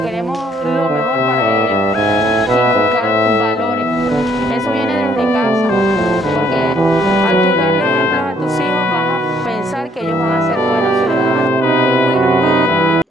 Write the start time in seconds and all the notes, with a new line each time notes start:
0.08 F3
0.34 C5 E5
0.62 E3
0.89 D3
1.15 C3
1.41 A2 D5
1.68 G2
1.93 G#2 E5 G#5
2.21 A2
2.46 B2 B4 E5
2.74 G#2
3.01 A2 C5 E5
3.29 A4
3.55 G#2 B3 E5
3.83 E3
4.10 D3 B4
4.36 C3
4.63 A2 C4
4.89 G2
5.16 F2 B3 D5
5.42 C3 A3
5.69 B2 G3 C5
5.96 A2 F3
6.22 G#2 D3 B4
6.48 E2 C3
6.74 E2 E3 G4 B4
7.01 D2 G3
7.28 E2 F#3 B4
7.54 G2 E3
7.81 A2 C3 A4 C5
8.08 F#2 B2
8.36 B2 D#3 F#4 B4
8.64 F#3
8.92 E3
9.19 D#3
9.46 F#3
9.74 B2
10.01 G2 E3 E5
10.28 B4
10.54 B2 A4 D5
10.81 G4
11.07 A2 C3 E4 C5
11.34 D4
11.60 B2 D#4 B4
11.87 E4
12.14 F#2 F#4 B4
12.41 D#4
12.67 G2 E3 E4
12.93 E2